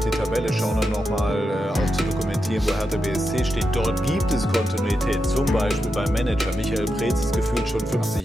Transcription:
Already playing: A1 A2 C#3 E3 A3 C#4 A4 C#5 E5 D#6
0.02 closed hi-hat
0.12 C#3 A3 A4, snare, closed hi-hat
0.25 closed hi-hat
0.35 E3, closed hi-hat
0.48 A2, closed hi-hat
0.59 A3, open hi-hat
0.71 A1
0.82 snare, closed hi-hat
0.94 closed hi-hat
1.05 A2 G#3 G#4, closed hi-hat
1.18 A1, closed hi-hat
1.29 C#3 A3 A4
1.52 E3
1.75 F#1 F#2 A2 C#3 E3 F#3 F#4 A4 F#5 E6, closed hi-hat
1.88 closed hi-hat
1.98 E3 E4, snare, closed hi-hat
2.11 closed hi-hat
2.21 F#3, closed hi-hat
2.34 F#2, closed hi-hat
2.45 A3, closed hi-hat
2.57 F#1
2.68 snare, closed hi-hat
2.80 closed hi-hat
2.91 F#2 D#3 D#4, closed hi-hat
3.04 closed hi-hat
3.15 E3 E4, closed hi-hat
3.27 closed hi-hat
3.38 F#1 F#3, closed hi-hat
3.50 closed hi-hat
3.61 F#1 F#2 F#3 F#4, closed hi-hat
3.74 closed hi-hat
3.84 E3 C#4 C#5, closed hi-hat
3.97 closed hi-hat
4.07 C#2 F#3, closed hi-hat
4.20 F#1, closed hi-hat
4.31 A3, closed hi-hat
4.43 F#2
4.54 snare, closed hi-hat
4.66 closed hi-hat
4.78 F#2 B3 B4, closed hi-hat
4.90 F#1, closed hi-hat
5.01 E3 C#4 C#5, closed hi-hat
5.13 closed hi-hat
5.24 F#1 F#3, closed hi-hat
5.36 closed hi-hat
5.47 A1 A2 C#3 E3 A3 A4 C#5 E5, closed hi-hat
5.60 closed hi-hat
5.70 C#3 E3 E4, snare, closed hi-hat
5.83 closed hi-hat
5.93 E3, closed hi-hat
6.06 A1, closed hi-hat
6.17 C#4, closed hi-hat
6.29 A1
6.40 snare, closed hi-hat
6.52 closed hi-hat
6.64 A2 E3 E4, closed hi-hat
6.76 closed hi-hat
6.87 C#3 G#3 G#4, closed hi-hat
6.99 closed hi-hat
7.10 A1 E3, closed hi-hat
7.22 closed hi-hat
7.33 A1 A2 A3 A4, closed hi-hat
7.46 closed hi-hat
7.56 C#3 A3 A4, snare, closed hi-hat
7.69 closed hi-hat
7.80 E3, closed hi-hat
7.92 A2, closed hi-hat
8.03 A3, open hi-hat
8.15 A1

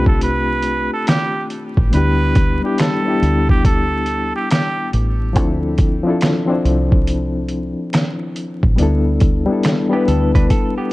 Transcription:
Already playing: C2 A3 C4 D4 F4 G4
0.06 A4, kick
0.21 B4, closed hi-hat
0.62 closed hi-hat
0.93 A4
1.07 G4, finger snap, snare, closed hi-hat
1.50 closed hi-hat
1.77 A1, kick
1.91 D2 G3 B3 D4 B4, closed hi-hat
1.95 E4 G4
2.35 kick, closed hi-hat
2.60 G3 B3 D4
2.64 E4 G4
2.78 A4, finger snap, snare, closed hi-hat
3.03 G3 B3 D4
3.08 E4 G4
3.22 D2, closed hi-hat
3.49 G4, kick
3.65 A4, kick, closed hi-hat
4.06 closed hi-hat
4.36 G4
4.50 G4, finger snap, snare, closed hi-hat
4.93 A1, closed hi-hat
5.33 D2 F3 C4 D4, kick, closed hi-hat
5.38 E4 A4
5.78 kick, closed hi-hat
6.03 F3 C4 D4
6.08 E4 A4
6.21 finger snap, snare, closed hi-hat
6.46 F3 C4 D4
6.51 E4 C5
6.65 C2, closed hi-hat
6.92 kick
7.07 closed hi-hat
7.49 closed hi-hat
7.93 finger snap, snare, closed hi-hat
8.36 closed hi-hat
8.63 A1, kick
8.76 D2 G3 B3 D4, closed hi-hat
8.81 E4 A4
9.20 kick, closed hi-hat
9.46 G3 B3 D4
9.51 E4 A4
9.63 finger snap, snare, closed hi-hat
9.89 G3 B3 D4
9.93 E4 G4 B4
10.08 D2 A4, closed hi-hat
10.35 D4 B4, kick, closed hi-hat
10.50 A4, kick, closed hi-hat
10.78 B3 G4

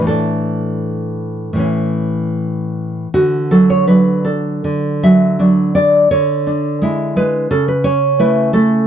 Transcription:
Already playing: A2
0.01 E3
0.07 D4 A4
1.53 A2 E3
1.59 C#4
3.14 D3 F#4
3.51 F#3 A4
3.70 C#5
3.87 F#3 D4 B4
4.25 D4 A4
4.64 D3
5.03 F#3 E5
5.39 F#3 D4
5.75 D4 D5
6.11 D3 C#5
6.47 D4
6.82 G#3 E4
7.16 G#3 B4
7.51 C#3 A4
7.68 B4
7.84 C#4 C#5
8.19 A3 E4 B4
8.53 A3 A4

